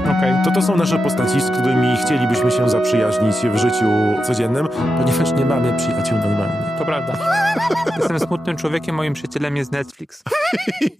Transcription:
<<
  \new Staff \with { instrumentName = "Flugelhorn" } { \time 4/4 \key e \major \tempo 4 = 47 fis''8 r16 e''16 fis''4 dis''8. e''16 fis''8. r16 | e''1 | }
  \new Staff \with { instrumentName = "Grand piano" } { \time 4/4 \key e \major fis8 dis'8 fis'8 dis'8 fis'8 dis'8 fis'8 dis'8 | <e, b, e b gis' e''>1 | }
  \new Staff \with { instrumentName = "Nylon-string guitar" } { \time 4/4 \key e \major fis16 dis'16 b16 dis'16 b16 fis'16 dis'16 b16 fis16 dis'16 b16 dis'16 b16 fis'16 dis'16 b16 | <e, b, e b gis'>1 | }
>>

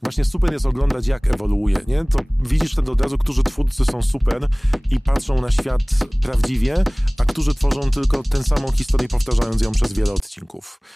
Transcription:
<<
  \new Staff \with { instrumentName = "Sub bass" } { \clef bass \time 4/4 \key c \lydian \tempo 4 = 141 r16 e,,16 r16 e,,16 r16 e,,16 r16 e,,16 r16 e,,16 r16 e,,16 r16 e,,16 r16 e,,16 | r16 e,,16 r16 e,,16 r16 e,,16 r16 e,,16 r16 e,,16 r16 e,,16 r16 e,,16 r16 e,,16 | r16 e,,16 r16 e,,16 r16 e,,16 r16 e,,16 r16 e,,16 r16 e,,16 r16 e,,16 r16 e,,16 | r16 e,,16 r16 e,,16 r16 e,,16 r16 e,,16 r16 e,,16 r16 e,,16 r16 e,,16 r16 e,,16 |
r16 e,,16 r16 e,,16 r16 e,,16 r16 e,,16 r16 e,,16 r16 e,,16 r16 e,,16 r16 e,,16 | r16 e,,16 r16 e,,16 r16 e,,16 r16 e,,16 r16 e,,16 r16 e,,16 r16 e,,16 r16 e,,16 | }
  \new DrumStaff \with { instrumentName = "Drums" } \drummode { \time 4/4 bd8 hh16 hh16 bd8 hh16 hh16 bd8 hh16 hh16 bd8 hh16 hh16 | bd16 hh16 hh16 hh16 bd16 hh16 hh16 hh16 bd16 hh16 hh16 hh16 bd16 hh16 hh16 hh16 | <hh bd>16 hh16 hh16 hh16 <hh bd>16 hh16 hh16 hh16 <hh bd>16 hh16 hh16 hh16 <hh bd>16 hh16 hh16 hh16 | <hh bd>16 hh16 hh16 hh16 <hh bd>16 hh16 hh16 hh16 <hh bd>16 hh16 hh16 hh16 <hh bd>16 hh16 hh16 hh16 |
<hh bd>16 hh16 hh16 hh16 <hh bd>16 hh16 hh16 hh16 <hh bd>16 hh16 hh16 hh16 <hh bd>16 hh16 hh16 hh16 | <hh bd>16 hh16 hh16 hh16 <hh bd>16 hh16 hh16 hh16 <hh bd>16 hh16 hh16 hh16 <hh bd>16 hh16 hh16 hh16 | }
>>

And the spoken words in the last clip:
Właśnie super jest oglądać, jak ewoluuje, nie? To widzisz wtedy od razu, którzy twórcy są super i patrzą na świat prawdziwie, a którzy tworzą tylko tę samą historię, powtarzając ją przez wiele odcinków.